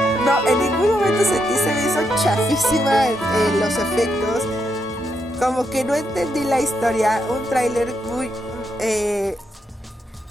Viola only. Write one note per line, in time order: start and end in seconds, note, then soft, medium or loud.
0.00 0.18 C#5 medium
0.18 0.45 B4 medium
0.45 0.59 A4 medium
0.59 0.65 F#4 medium
0.72 0.80 E4 medium
1.00 1.29 G#4 medium
1.27 1.54 F#4 medium
1.55 1.63 G#4 medium
1.83 1.96 F#4 medium
1.97 2.02 A4 medium
2.10 2.18 B4 medium
2.36 2.44 A4 medium
2.64 2.72 B4 medium
2.91 2.99 A4 medium
3.19 3.48 E4 medium
3.47 3.77 D4 medium
3.75 3.90 E4 medium
3.91 3.97 F#4 soft
4.04 4.36 G#4 medium
4.35 4.96 A4 soft
5.58 8.77 A4 soft